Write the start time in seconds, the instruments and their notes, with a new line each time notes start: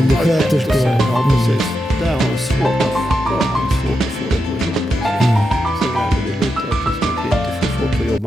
0.10 steel-string acoustic guitar F3 A3 D4 A4 C5, kick, ride
0.24 steel-string acoustic guitar D4 A4 C5, ride
0.39 upright bass G2, steel-string acoustic guitar F3 A3 D4 A4 C5, upright piano C5, snare, ride
0.54 steel-string acoustic guitar D4 A4 C5, ride
0.69 upright bass A2, steel-string acoustic guitar A3 D4 A4 C5, upright piano D#5, kick, ride
0.84 steel-string acoustic guitar D4 A4 C5, upright piano G5, ride
0.99 upright bass B2, steel-string acoustic guitar F3 A3 D4 A4 C5, upright piano C6, snare, ride
1.14 steel-string acoustic guitar D4 A4 C5, upright piano A5 C6, ride
1.29 upright bass A2, steel-string acoustic guitar F3 A3 D4 A4 C5, kick, ride
1.44 steel-string acoustic guitar D4 A4 C5, ride
1.59 upright bass F2, steel-string acoustic guitar F3 A3 D4 A4 C5, snare, ride
1.74 steel-string acoustic guitar D4 A4 C5, ride
1.89 upright bass D2, steel-string acoustic guitar A3 D4 A4 C5, kick, ride
2.04 steel-string acoustic guitar D4 A4 C5, kick, ride
2.19 upright bass B1, steel-string acoustic guitar F3 A3 D4 A4 C5, snare, ride
2.33 steel-string acoustic guitar D4 A4 C5, ride
2.49 upright bass C2, steel-string acoustic guitar C3 E3 G3 C4 E4 A4, kick, ride
2.61 steel-string acoustic guitar A4, upright piano C5 G#5
2.65 steel-string acoustic guitar G3 C4 E4, upright piano A5, ride
2.80 upright bass G1, steel-string acoustic guitar C3 E3 G3 C4 E4 A4, upright piano C5 A5, snare, ride
2.95 steel-string acoustic guitar G3 C4 E4 A4, upright piano A5 C6, ride
3.10 upright bass A1, steel-string acoustic guitar G3 C4 E4 A4, upright piano A5 C6, kick, ride
3.25 steel-string acoustic guitar G3 C4 E4 A4, upright piano A#5 D6, ride
3.40 upright bass B1, steel-string acoustic guitar C3 E3 G3 C4 E4 A4, upright piano A#5 D6, snare, ride
3.55 steel-string acoustic guitar G3 C4 E4 A4, upright piano C6, ride
3.70 upright bass C2, steel-string acoustic guitar C3 E3 G3 C4 E4 A4, kick, ride
3.86 steel-string acoustic guitar G3 C4 E4 A4, ride
4.00 upright bass D2, steel-string acoustic guitar C3 E3 G3 C4 E4 A4, snare, ride
4.14 steel-string acoustic guitar G3 C4 E4 A4, ride
4.30 upright bass E2, steel-string acoustic guitar G3 C4 E4 A4, kick, snare
4.44 steel-string acoustic guitar G3 C4 E4 A4
4.59 upright bass F2, steel-string acoustic guitar C3 E3 G3 C4 E4 A4, snare
4.74 steel-string acoustic guitar G3 C4 E4 A4, snare
4.90 upright bass G2, steel-string acoustic guitar G3 B3 D4 E4 B4, kick, ride
5.01 upright piano F5 G#5
5.05 steel-string acoustic guitar D4 E4 B4, upright piano A5, ride
5.20 upright bass D#2, steel-string acoustic guitar G3 B3 D4 E4 B4, upright piano F5 A5, snare, ride
5.35 steel-string acoustic guitar D4 E4 B4, upright piano G5 A#5, ride
5.50 upright bass E2, steel-string acoustic guitar B3 D4 E4 B4, upright piano G5 A#5, kick, ride
5.64 steel-string acoustic guitar D4 E4 B4, upright piano B5 D6, ride
5.80 upright bass F2, steel-string acoustic guitar G3 B3 D4 E4 B4, upright piano B5 D6, snare, ride
5.95 steel-string acoustic guitar D4 E4 B4, upright piano G5 B5, ride
6.11 upright bass G2, steel-string acoustic guitar G3 B3 D4 E4 B4, kick, ride
6.26 steel-string acoustic guitar D4 E4 B4, ride
6.42 upright bass C2, steel-string acoustic guitar G3 B3 D4 E4 B4, snare, ride
6.56 steel-string acoustic guitar D4 E4 B4, upright piano E6, ride
6.71 upright bass D2, steel-string acoustic guitar B3 D4 E4 B4, upright piano D6, kick, ride
6.86 steel-string acoustic guitar D4 E4 B4, upright piano E6, kick, ride
7.01 upright bass E2, steel-string acoustic guitar G3 B3 D4 E4 B4, upright piano D6, snare, ride
7.15 steel-string acoustic guitar D4 E4 B4, upright piano A5, ride
7.31 upright bass F2, steel-string acoustic guitar F3 A3 C4 A4 D5, upright piano D5 F5, kick, ride
7.46 steel-string acoustic guitar C4 A4 D5, ride
7.61 upright bass C2, steel-string acoustic guitar F3 A3 C4 A4 D5, snare, ride
7.77 steel-string acoustic guitar C4 A4 D5, ride
7.93 upright bass D2, steel-string acoustic guitar A3 C4 A4 D5, kick, ride
8.08 steel-string acoustic guitar C4 A4 D5, ride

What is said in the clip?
Undersköterskor. säga- Ja, Mm. precis. Där har de svårt att, där har de svårt att få det att gå ihop. Alltså. Mm. Sen gnäller vi lite att, liksom att vi inte får folk att jobba